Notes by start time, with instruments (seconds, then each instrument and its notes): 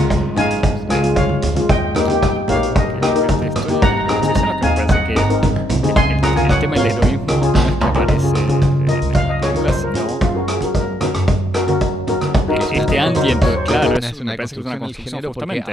Already playing: upright bass C#2, steel pan G#3 C#4 F4 F#5 A#5
0.10 kick, closed hi-hat
0.35 upright bass G#1, steel pan G#3 C#4 D#4 F5 G#5, closed hi-hat, low conga
0.51 closed hi-hat
0.63 kick, closed hi-hat
0.89 upright bass C#2, steel pan G#3 C#4 F4 F5 G#5, cross-stick, closed hi-hat
1.02 steel pan G#3 C#4 F4, closed hi-hat
1.16 steel pan C#5 F5, kick, closed hi-hat, high conga
1.29 high conga
1.42 upright bass D2, closed hi-hat, low conga
1.55 steel pan G#3 C#4 F4, closed hi-hat, high conga
1.69 upright bass D#2, steel pan D#5 G5, kick, closed hi-hat
1.78 steel pan G5
1.84 steel pan G5
1.91 steel pan G5, low conga
1.95 steel pan A#3 D#4 G4, cross-stick, closed hi-hat
2.00 steel pan G5
2.07 steel pan A#3 D#4 G4 G5, closed hi-hat, high conga
2.15 steel pan G5
2.21 steel pan G5, kick, cross-stick, closed hi-hat
2.29 steel pan G5
2.37 steel pan G5
2.48 upright bass A#1, steel pan A#3 D#4 G4 C#5 F5, closed hi-hat, low conga
2.63 closed hi-hat
2.76 steel pan A#4 D#5, kick, closed hi-hat
3.01 upright bass D#2, steel pan A#3 D#4 G4 D#5 G5, cross-stick, closed hi-hat
3.15 steel pan A#3 D#4 A#4, closed hi-hat
3.28 kick, closed hi-hat, high conga
3.42 high conga
3.56 upright bass D#3, cross-stick, closed hi-hat, low conga
3.68 steel pan A#3 D#4 G4, closed hi-hat, high conga
3.82 upright bass G#1, steel pan F#5 A#5, kick, closed hi-hat
3.90 steel pan A#5
3.98 steel pan A#5
4.05 steel pan C4 A#5, low conga
4.09 steel pan D#4 G#4, cross-stick, closed hi-hat
4.14 steel pan A#5
4.20 steel pan C4 D#4 G#4 A#5, closed hi-hat, high conga
4.28 steel pan A#5
4.35 steel pan A#5, kick, closed hi-hat
4.44 steel pan A#5
4.50 steel pan A#5
4.62 upright bass D#2, steel pan C4 D#4 G#4 F5 G#5, closed hi-hat, low conga
4.76 closed hi-hat
4.89 steel pan D#5 F#5, kick, closed hi-hat
5.15 upright bass G#1, steel pan C4 D#4 G#4 F#5 A#5, cross-stick, closed hi-hat
5.29 steel pan C4 D#4 A#4, closed hi-hat
5.43 kick, closed hi-hat, high conga
5.56 high conga
5.69 upright bass C2, closed hi-hat, low conga
5.83 steel pan C4 D#4 G#4, closed hi-hat, high conga
5.96 upright bass C#2, steel pan G#5 C6, kick, closed hi-hat
6.22 steel pan C#4 F4 G#4 F#5 A#5, cross-stick, closed hi-hat, low conga
6.36 steel pan C#4 F4 A#4 F5 G#5, closed hi-hat, high conga
6.49 steel pan C#5 F#5, kick, cross-stick, closed hi-hat
6.75 upright bass G#1, steel pan C#4 F4 A#4 C#5 F5, closed hi-hat, low conga
6.89 closed hi-hat
7.02 kick, closed hi-hat, low conga
7.28 upright bass C#2, steel pan C#4 F4 G#4, cross-stick, closed hi-hat
7.42 steel pan C#4 F4 G#4, closed hi-hat
7.54 upright bass A#1, kick, snare, high conga
7.68 high conga
7.81 upright bass C2, mid tom, low conga
7.95 steel pan C#4 F4 A#4, floor tom, high conga
8.08 upright bass C#2, kick, closed hi-hat, low conga
8.23 steel pan C#4 F4 G#4
8.35 cross-stick, closed hi-hat
8.48 upright bass C#3, steel pan C#4 F4 G#4, closed hi-hat, high conga
8.62 kick, closed hi-hat
8.87 steel pan C#4 F4 A#4 D#5, closed hi-hat, high conga, low conga
9.01 upright bass C#2, closed hi-hat
9.13 steel pan F5, kick, closed hi-hat, low conga
9.29 steel pan D#5
9.41 steel pan C#4 F4 G#4 C#5, cross-stick, closed hi-hat
9.54 steel pan C#4 F4 A#4, closed hi-hat, high conga
9.68 steel pan C5, kick, closed hi-hat
9.84 steel pan A#4
9.94 steel pan C#4 F4 G#4, closed hi-hat, low conga
10.08 closed hi-hat
10.21 upright bass F#2, steel pan F4, kick, closed hi-hat, low conga
10.34 steel pan C#4 F#4 A#4
10.48 steel pan G#4, cross-stick, closed hi-hat
10.61 upright bass F#3, steel pan C#4 F#4 A#4, closed hi-hat, high conga
10.75 steel pan A#4, kick, closed hi-hat
11.01 steel pan C#4 F#4 A#4, cross-stick, closed hi-hat, high conga, low conga
11.14 upright bass F#2, cross-stick, closed hi-hat
11.28 kick, closed hi-hat, low conga
11.54 steel pan C#4 F#4 A#4, cross-stick, closed hi-hat
11.67 steel pan C#4 F#4 A#4, closed hi-hat, high conga
11.81 kick, closed hi-hat
12.07 steel pan C#4 F#4 A#4, closed hi-hat, low conga
12.21 cross-stick, closed hi-hat, high conga
12.34 upright bass D#2, kick, closed hi-hat, low conga
12.48 steel pan D#4 F#4 A#4
12.61 cross-stick, closed hi-hat
12.74 upright bass D#3, steel pan D#4 F#4 A#4, closed hi-hat, high conga
12.87 steel pan D#5, kick, closed hi-hat
13.02 steel pan C#5
13.15 steel pan D#4 F#4 A#4 C5, closed hi-hat, high conga, low conga
13.28 upright bass D#2, steel pan A#4, closed hi-hat
13.41 steel pan C#5, kick, closed hi-hat, low conga
13.56 steel pan C5
13.68 steel pan D#4 F#4 A#4, cross-stick, closed hi-hat
13.81 steel pan D#4 F#4 G#4 A#4, closed hi-hat, high conga